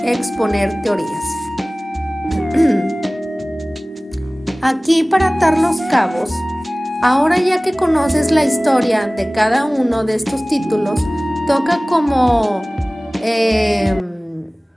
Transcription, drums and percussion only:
0.13 finger snap, snare, closed hi-hat, shaker
0.32 shaker
0.50 shaker
0.70 shaker
0.86 closed hi-hat, shaker
1.07 shaker
1.24 shaker
1.58 finger snap, snare, closed hi-hat, shaker
1.78 shaker
1.94 shaker
2.31 closed hi-hat, shaker
2.51 shaker
2.68 shaker
2.89 shaker
3.03 finger snap, snare, closed hi-hat, shaker
3.22 shaker
3.39 shaker
3.60 shaker
3.76 closed hi-hat, shaker
3.96 shaker
4.13 shaker
4.47 finger snap, snare, closed hi-hat, shaker
4.67 shaker
4.83 shaker
5.20 closed hi-hat, shaker
5.39 shaker
5.57 shaker
5.77 shaker
5.92 finger snap, snare, closed hi-hat, shaker
6.11 shaker
6.28 shaker
6.49 shaker
6.65 closed hi-hat, shaker
6.85 shaker
7.02 shaker
7.36 finger snap, snare, closed hi-hat, shaker
7.57 shaker
7.73 shaker
8.09 closed hi-hat, shaker
8.29 shaker
8.46 shaker
8.67 shaker
8.81 finger snap, snare, closed hi-hat, shaker
9.00 shaker
9.18 shaker
9.38 shaker
9.55 closed hi-hat, shaker
9.75 shaker
9.92 shaker
10.11 shaker
10.26 finger snap, snare, closed hi-hat, shaker
10.47 shaker
10.62 shaker
10.86 shaker
10.97 kick, closed hi-hat, shaker
11.18 shaker
11.36 shaker
11.56 shaker
11.71 finger snap, snare, closed hi-hat, shaker
11.89 shaker
12.07 shaker
12.27 kick, shaker
12.43 closed hi-hat, shaker
12.63 shaker
12.78 kick, shaker
13.14 finger snap, snare, closed hi-hat, shaker
13.35 shaker
13.50 shaker
13.86 kick, closed hi-hat, shaker

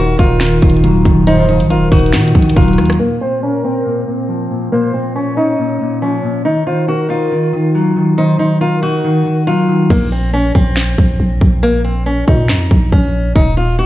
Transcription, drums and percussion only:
0.19 kick, closed hi-hat
0.40 finger snap, snare, closed hi-hat
0.62 kick, closed hi-hat
0.69 closed hi-hat
0.77 closed hi-hat
0.84 closed hi-hat
1.05 kick, closed hi-hat
1.27 closed hi-hat
1.49 closed hi-hat
1.60 closed hi-hat
1.70 closed hi-hat
1.92 kick, closed hi-hat, open hi-hat
1.99 closed hi-hat
2.06 closed hi-hat
2.13 finger snap, snare, closed hi-hat
2.21 closed hi-hat
2.28 closed hi-hat
2.35 kick, closed hi-hat
2.42 closed hi-hat
2.49 closed hi-hat
2.57 kick, closed hi-hat
2.62 closed hi-hat
2.68 closed hi-hat
2.73 closed hi-hat
2.78 cross-stick, closed hi-hat
2.85 closed hi-hat
2.90 cross-stick, closed hi-hat
9.90 kick, crash
10.55 kick
10.76 finger snap, snare
10.98 kick
11.41 kick
12.28 kick
12.48 finger snap, snare
12.71 kick
12.92 kick
13.36 kick

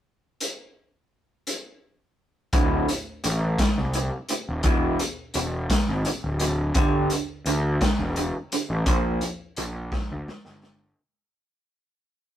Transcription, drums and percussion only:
0.40 closed hi-hat
1.47 closed hi-hat
2.53 kick, closed hi-hat
2.88 closed hi-hat
3.24 closed hi-hat
3.58 kick, snare, closed hi-hat
3.93 closed hi-hat
4.29 closed hi-hat
4.63 kick, closed hi-hat
4.99 closed hi-hat
5.34 closed hi-hat
5.70 kick, snare, closed hi-hat
6.05 closed hi-hat
6.39 closed hi-hat
6.75 kick, closed hi-hat
7.10 closed hi-hat
7.46 closed hi-hat
7.81 kick, snare, closed hi-hat
8.16 closed hi-hat
8.52 closed hi-hat
8.86 kick, closed hi-hat
9.21 closed hi-hat
9.56 closed hi-hat
9.92 kick, snare
10.28 snare
10.45 snare
10.63 snare

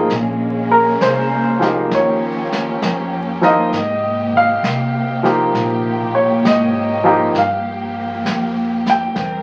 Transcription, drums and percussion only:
0.10 brush sweep, snare
1.01 snare, hi-hat pedal
1.62 snare
1.91 brush sweep, snare
2.52 snare
2.82 snare, hi-hat pedal
3.43 snare
3.73 brush sweep, snare
4.33 kick
4.64 snare, hi-hat pedal
5.25 snare
5.55 brush sweep, snare
6.45 snare, hi-hat pedal
7.35 brush sweep, snare
8.26 snare, hi-hat pedal
8.86 snare
9.16 brush sweep, snare

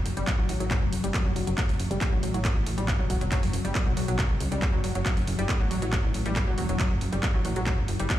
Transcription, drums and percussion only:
0.06 open hi-hat
0.17 closed hi-hat
0.27 kick, clap, closed hi-hat
0.49 open hi-hat
0.60 closed hi-hat
0.71 kick, clap, closed hi-hat
0.93 open hi-hat
1.04 closed hi-hat
1.14 kick, clap, closed hi-hat
1.36 open hi-hat
1.47 closed hi-hat
1.58 kick, clap, closed hi-hat
1.69 open hi-hat
1.80 open hi-hat
1.91 closed hi-hat
2.01 kick, clap, closed hi-hat
2.23 open hi-hat
2.34 closed hi-hat
2.45 kick, clap, closed hi-hat
2.66 open hi-hat
2.78 closed hi-hat
2.88 kick, clap, closed hi-hat
3.10 kick, open hi-hat
3.21 closed hi-hat
3.32 kick, clap, closed hi-hat
3.43 open hi-hat
3.53 open hi-hat
3.65 closed hi-hat
3.75 kick, clap, closed hi-hat
3.97 open hi-hat
4.08 closed hi-hat
4.19 kick, clap, closed hi-hat
4.40 open hi-hat
4.52 closed hi-hat
4.62 kick, clap, closed hi-hat
4.84 open hi-hat
4.95 closed hi-hat
5.06 kick, clap, closed hi-hat
5.17 open hi-hat
5.27 open hi-hat
5.39 closed hi-hat
5.49 kick, clap, closed hi-hat
5.71 open hi-hat
5.82 closed hi-hat
5.93 kick, clap, closed hi-hat
6.14 open hi-hat
6.26 closed hi-hat
6.36 kick, clap, closed hi-hat
6.58 open hi-hat
6.69 closed hi-hat
6.80 kick, clap, closed hi-hat
7.01 open hi-hat
7.13 closed hi-hat
7.23 kick, clap, closed hi-hat
7.45 open hi-hat
7.56 closed hi-hat
7.66 kick, clap, closed hi-hat
7.88 open hi-hat
8.00 closed hi-hat
8.10 kick, clap, closed hi-hat

